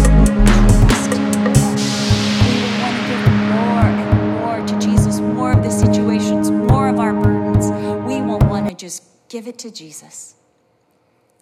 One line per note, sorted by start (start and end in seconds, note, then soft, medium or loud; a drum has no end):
0.00 0.25 G#1 loud
0.00 1.75 G#3 medium
0.00 1.79 C#4 medium
0.05 cross-stick medium
0.05 closed hi-hat medium
0.26 closed hi-hat medium
0.39 0.89 D#1 medium
0.47 snare medium
0.47 closed hi-hat medium
0.69 open hi-hat medium
0.69 low conga loud
0.82 high conga medium
0.82 low conga medium
0.90 snare loud
0.90 closed hi-hat medium
1.12 cross-stick medium
1.12 closed hi-hat medium
1.33 closed hi-hat medium
1.46 cross-stick medium
1.55 open hi-hat loud
1.55 high conga medium
1.76 8.69 G#3 medium
1.76 8.65 D#4 medium
1.76 downlifter medium
2.10 low conga medium
2.40 low conga medium
3.26 high conga medium
3.26 low conga medium
3.82 low conga medium
4.12 low conga medium
4.97 open hi-hat medium
4.97 high conga medium
4.97 low conga medium
5.53 low conga medium
5.82 low conga medium
6.69 open hi-hat medium
6.69 high conga medium
6.69 low conga medium
7.24 low conga medium
7.54 low conga medium
8.40 open hi-hat medium
8.40 high conga medium
8.40 low conga medium
8.62 8.69 B3 medium